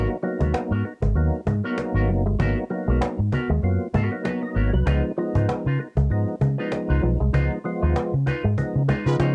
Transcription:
Already playing: F#3 A#3 B3 D#4
0.10 muted clean electric guitar stroke, cajon slap
0.23 F#3 A#3 B3 D#4, muted clean electric guitar stroke, cajon slap
0.40 D#2 G#3 B3 F#4 A#4, cajon bass
0.54 B3, muted fingered electric bass stroke, cajon slap
0.71 G#2 B3 F#4 A#4, cajon slap
0.84 B3 D#4, muted clean electric guitar stroke, cajon slap
1.02 G#1 G#3, muted clean electric guitar stroke, cajon bass
1.15 D#2 F#3 A#3 B3 D#4, muted clean electric guitar stroke, cajon slap
1.33 muted clean electric guitar stroke, cajon slap
1.47 G#2 G#3 B3 D#4, cajon bass
1.64 F#3 A#3 B3 D#4 F#4 A#4, cajon slap
1.77 muted clean electric guitar stroke, cajon slap
1.94 G#1 B3 F#4 A#4, cajon slap
2.09 F#1 F#3, muted clean electric guitar stroke, cajon slap
2.26 G1 G#3, muted clean electric guitar stroke, cajon slap
2.39 G#1 F#3 A#3 B3 D#4 F#4 A#4, cajon bass
2.57 muted clean electric guitar stroke, cajon slap
2.70 F#3 A#3 B3 D#4, muted clean electric guitar stroke, cajon slap
2.88 B1 G#3 B3 F#4 A#4, cajon slap
3.01 B3, muted fingered electric bass stroke, cajon slap
3.19 G#2, muted clean electric guitar stroke, cajon slap
3.32 B3 D#4 F#4 A#4, muted clean electric guitar stroke, cajon bass
3.50 D#2 G#3, muted clean electric guitar stroke, cajon slap
3.62 F#2 F#3 A#3 B3 F4, cajon slap
3.80 muted clean electric guitar stroke, cajon slap
3.94 G#2 G#3 B3 D#4 F#4 A#4, cajon bass
4.11 F#3 A#3 B3 D#4, muted clean electric guitar stroke, cajon slap
4.24 F#3 B3 F#4 B4, cajon slap
4.41 D#5, muted clean electric guitar stroke, cajon slap
4.55 G#1 B3 F#4 A#4 C#5, cajon slap
4.73 C2 F#3 B4, muted clean electric guitar stroke, cajon slap
4.86 C#2 F3 G#3 B3 D#4 F4 B4, cajon bass
5.03 muted clean electric guitar stroke, cajon slap
5.17 F3 G#3 B3 D#4, muted clean electric guitar stroke, cajon slap
5.35 G#2 G#3 D#4 F4 B4, cajon bass
5.49 B3, muted fingered electric bass stroke, cajon slap
5.66 C#3 D#4 F4 B4, cajon slap
5.79 B3 D#4, muted clean electric guitar stroke, cajon slap
5.97 C#2 G#3, muted clean electric guitar stroke, cajon bass
6.10 G#2 F3 G#3 B3 D#4, muted clean electric guitar stroke, cajon slap
6.27 muted clean electric guitar stroke, cajon slap
6.41 C#3 G#3 B3 D#4, cajon bass
6.58 F3 G#3 B3 D4 D#4 F4 B4, cajon slap
6.67 D#4
6.72 muted clean electric guitar stroke, cajon slap
6.89 C#2 D#4 F4 B4, cajon slap
7.03 B1 F3, muted clean electric guitar stroke, cajon slap
7.20 C2 G#3, muted clean electric guitar stroke, cajon slap
7.33 C#2 F3 G#3 B3 D#4 F4 B4, cajon bass
7.51 muted clean electric guitar stroke, cajon slap
7.64 F3 G#3 B3 F4, muted clean electric guitar stroke, cajon slap
7.81 D#2 G#3 D#4 F4 B4, cajon slap
7.96 B3, muted fingered electric bass stroke, cajon slap
8.13 C#3, muted clean electric guitar stroke, cajon slap
8.26 B3 D#4 F4 B4, muted clean electric guitar stroke, cajon bass
8.44 G#2 G#3, muted clean electric guitar stroke, cajon slap
8.57 F3 G#3 B3 D#4, cajon bass
8.74 C#3, muted clean electric guitar stroke, cajon slap
8.88 G#3 B3 C#4 D#4 F4 B4, cajon bass, cajon slap
9.05 C#3 F3 G#3 B3 D#4 F4 B4, muted clean electric guitar stroke
9.19 C#3 F3 D#4 F4 C#5, cajon slap

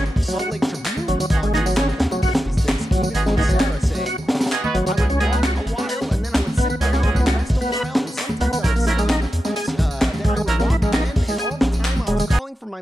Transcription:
Already playing: G#1
0.06 tambourine
0.16 D#2, kick, open hi-hat, high bongo
0.28 F#3, tambourine, high conga
0.39 F#4, closed hi-hat, tambourine, high bongo
0.51 tambourine, low conga
0.62 snare, closed hi-hat
0.74 tambourine, high bongo
0.85 clap, closed hi-hat, tambourine
0.97 tambourine, high bongo, high conga, low conga
1.08 G#1 F#3, closed hi-hat
1.20 F#3, closed hi-hat, tambourine, low conga
1.30 G#1 G#3 B3 D#4 F#4 G#4, kick, closed hi-hat, tambourine, high bongo
1.43 G#3, closed hi-hat, tambourine
1.54 G#3 B3 D#4 F#4 G#4, closed hi-hat, high bongo, high conga
1.66 F#3, closed hi-hat, tambourine
1.76 C#4, snare, clap, closed hi-hat, tambourine
1.88 snare, tambourine, high bongo
2.00 D#2, snare, closed hi-hat
2.11 F#3, tambourine, high bongo, high conga
2.22 F#4, kick, open hi-hat, tambourine
2.34 snare, closed hi-hat, tambourine, low conga
2.45 F#1, high bongo
2.57 G#1, kick, open hi-hat, tambourine
2.68 G#1, snare, clap, closed hi-hat, tambourine, high bongo
2.79 snare, tambourine, high conga, low conga
2.91 F#3, kick, closed hi-hat
3.03 F#3, tambourine, high bongo, low conga
3.14 G#1 G#3 B3 D#4 F#4 G#4, closed hi-hat, tambourine
3.26 G#3, snare, tambourine, high bongo
3.37 G#3 B3 D#4 F#4 G#4, kick, closed hi-hat, high conga
3.49 F#3, kick, tambourine
3.60 C#4, snare, clap, closed hi-hat, tambourine, high bongo
3.72 tambourine
3.83 D#2, kick, open hi-hat, high bongo
3.95 F#3, tambourine, high conga
4.06 F#4, closed hi-hat, tambourine
4.18 tambourine, high bongo, low conga
4.28 snare, closed hi-hat
4.35 snare, closed hi-hat
4.40 snare, closed hi-hat, tambourine, high bongo
4.46 snare, closed hi-hat
4.51 G#3 B3 D#4 F#4 G#4, clap, closed hi-hat, tambourine
4.63 B3 D#4 F#4 B4, tambourine, high conga, low conga
4.74 G#1 F#3, closed hi-hat, high bongo
4.86 F#3, closed hi-hat, tambourine, low conga
4.97 C#2 G#3 B3 C#4 E4 G#4, kick, closed hi-hat, tambourine
5.10 C#4, closed hi-hat, tambourine
5.20 G#3 B3 C#4 E4 G#4, closed hi-hat, high bongo, high conga
5.32 B3, closed hi-hat, tambourine
5.43 F#4, snare, clap, closed hi-hat, tambourine, high bongo
5.55 snare, tambourine
5.66 G#1, closed hi-hat
5.78 B3, snare, tambourine, high bongo, high conga
5.89 B4, closed hi-hat, tambourine
6.01 snare, tambourine, high bongo, low conga
6.11 B1, kick, closed hi-hat
6.24 C#2, tambourine
6.34 C#2, snare, clap, closed hi-hat, tambourine, high bongo
6.47 snare, tambourine, high conga, low conga
6.57 B3, kick, closed hi-hat, high bongo
6.69 B3, tambourine, low conga
6.80 C#2 G#3 B3 C#4 E4 G#4, closed hi-hat, tambourine
6.93 C#4, snare, tambourine, high bongo
7.03 G#3 B3 C#4 E4 G#4, kick, closed hi-hat, high conga
7.15 B3, kick, tambourine, high bongo
7.26 F#4, snare, clap, closed hi-hat, tambourine
7.39 tambourine
7.49 G#1, kick, open hi-hat, high bongo
7.61 B3, tambourine, high conga
7.72 B4, closed hi-hat, tambourine, high bongo
7.83 tambourine, low conga
7.95 snare, closed hi-hat
8.07 tambourine, high bongo
8.18 clap, closed hi-hat, tambourine
8.29 tambourine, high bongo, high conga, low conga
8.41 C#2 B3, closed hi-hat
8.53 B3, closed hi-hat, tambourine, low conga
8.63 A#1 A#3 C#4 E4 A#4, kick, closed hi-hat, tambourine, high bongo
8.76 A#3, closed hi-hat, tambourine
8.86 A#3 C#4 E4 A#4, closed hi-hat, high bongo, high conga
8.98 G#3, closed hi-hat, tambourine
9.10 D#4, snare, clap, closed hi-hat, tambourine
9.22 snare, tambourine, high bongo
9.33 E2, closed hi-hat
9.45 G#3, snare, tambourine, high bongo, high conga
9.56 G#4, closed hi-hat, tambourine
9.68 snare, tambourine, low conga
9.78 G#1, kick, closed hi-hat, high bongo
9.91 A#1, tambourine
10.01 A#1, snare, clap, closed hi-hat, tambourine, high bongo
10.13 snare, tambourine, high conga, low conga
10.24 G#3, kick, closed hi-hat
10.36 G#3, tambourine, high bongo, low conga
10.47 A#1 A#3 C#4 E4 A#4, closed hi-hat, tambourine
10.59 A#3, snare, tambourine, high bongo
10.70 E4, kick, closed hi-hat, high conga
10.82 G#3, kick, tambourine
10.93 D#4, snare, clap, closed hi-hat, tambourine, high bongo
11.05 tambourine
11.16 E2, kick, open hi-hat, high bongo
11.28 G#3, tambourine, high conga
11.38 G#4, closed hi-hat, tambourine
11.51 tambourine, high bongo, low conga
11.61 A#1, snare, closed hi-hat
11.73 tambourine, high bongo
11.85 clap, tambourine
11.96 tambourine, high conga, low conga
12.07 E1 G#3, closed hi-hat, high bongo
12.19 G#3, closed hi-hat, tambourine, low conga
12.30 G#1 G#3 B3 D#4 F#4 G#4, kick, closed hi-hat, tambourine

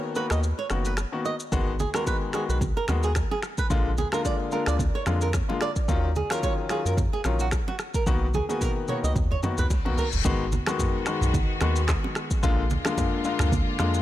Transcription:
Already playing: D#3 A#3 B3 F#4
0.15 D#3 A#3 B3 F#4 B4, shaker
0.30 D#2 D#5, finger snap, cross-stick, shaker
0.43 shaker
0.59 C#5
0.70 F#1 D#3 A#3 B3 F#4, finger snap, cross-stick, shaker
0.85 B4, shaker
0.97 finger snap, cross-stick, shaker
1.12 D#3 A#3 B3 F#4
1.25 D#5, shaker
1.40 shaker
1.52 G#1 D#3 G#3 B3 F#4, kick, low conga, shaker
1.79 G#4, low conga, shaker
1.94 D#3 G#3 B3 F#4 A#4, finger snap, cross-stick, high bongo, shaker
2.07 B4, kick, high bongo, low bongo, shaker
2.33 D#3 G#3 B3 F#4 G#4, finger snap, cross-stick, shaker
2.49 B1 B4, shaker
2.61 kick, low conga, shaker
2.77 A#4
2.88 D#2 D#3 G#3 B3 F#4, finger snap, cross-stick, high bongo, low bongo, shaker
3.03 G#4, shaker
3.15 finger snap, kick, cross-stick, high bongo, shaker
3.31 G#4, low bongo
3.42 finger snap, cross-stick, shaker
3.58 B4, kick, shaker
3.70 A#1 D3 G#3 A#3 F4, kick, low conga, shaker
3.97 G#4, low conga, shaker
4.12 D3 G#3 A#3 F4 A#4, finger snap, cross-stick, high bongo, shaker
4.25 D5, kick, high bongo, low bongo, shaker
4.51 D3 G#3 A#3 F4 A#4, shaker
4.66 D2 D5, finger snap, cross-stick, shaker
4.79 kick, low conga, shaker
4.95 C#5
5.06 F2 D3 G#3 A#3 F4, finger snap, cross-stick, high bongo, low bongo, shaker
5.21 A#4, shaker
5.33 finger snap, kick, cross-stick, high bongo, shaker
5.49 D3 G#3 A#3 F4, low bongo
5.61 D5, finger snap, cross-stick, shaker
5.76 kick, shaker
5.88 D#2 D#3 F#3 C#4 F4, kick, low conga, shaker
6.16 G#4, low conga, shaker
6.30 D#3 F#3 C#4 F4 A#4, finger snap, cross-stick, high bongo, shaker
6.43 C#5, kick, high bongo, low bongo, shaker
6.69 D#3 F#3 C#4 F4 G#4, finger snap, cross-stick, shaker
6.85 F#2 A#4, shaker
6.97 kick, low conga, shaker
7.13 G#4
7.24 A#1 D#3 F#3 C#4 F4, finger snap, cross-stick, high bongo, low bongo, shaker
7.39 F#4, shaker
7.51 finger snap, kick, cross-stick, high bongo, shaker
7.68 F#4, low bongo
7.79 finger snap, cross-stick, shaker
7.94 A#4, kick, shaker
8.06 B1 D#3 A#3 B3 F#4, kick, high tom, low conga, shaker
8.34 G#4, high tom, low conga, shaker
8.49 D#3 A#3 B3 F#4 G#4, high bongo, shaker
8.61 A#4, kick, mid tom, high bongo, low bongo, shaker
8.88 D#3 A#3 B3 F#4 C#5, mid tom, shaker
9.04 C#2 D#5, shaker
9.16 D#2, kick, mid tom, reverse cymbal, low conga, shaker
9.31 C#5, mid tom
9.43 D#3 A#3 B3 F#4, mid tom, high bongo, low bongo, shaker
9.58 C#2 B4, mid tom, shaker
9.70 kick, floor tom, high bongo, shaker
9.85 B1 D#3 A#3 B3 F#4, floor tom, low bongo
9.98 A#4, floor tom, shaker
10.12 F#1, floor tom, shaker
10.25 G#1 D#3 G#3 B3 F#4, kick, low conga, shaker
10.52 low conga, shaker
10.66 D#3 G#3 B3 F#4, finger snap, cross-stick, high bongo, low bongo, shaker
10.79 kick, mid tom, high bongo, shaker
11.06 D#3 G#3 B3 F#4, finger snap, cross-stick, shaker
11.21 B1, mid tom, shaker
11.34 kick, low conga, shaker
11.61 D#2 D#3 G#3 B3 F#4, finger snap, cross-stick, high bongo, low bongo, shaker
11.76 shaker
11.88 finger snap, kick, cross-stick, clap, high bongo, shaker
12.04 low bongo
12.15 finger snap, cross-stick, shaker
12.31 kick, shaker
12.43 A#1 D3 G#3 A#3 F4, kick, low conga, shaker
12.70 low conga, shaker
12.85 D3 G#3 A#3 F4, finger snap, cross-stick, high bongo, low bongo, shaker
12.98 kick, mid tom, high bongo, shaker
13.24 D3 G#3 A#3 F4, shaker
13.39 D2, finger snap, cross-stick, mid tom, shaker
13.52 kick, low conga, shaker
13.79 F2 D3 G#3 A#3 F4, finger snap, cross-stick, high bongo, low bongo, shaker
13.94 shaker

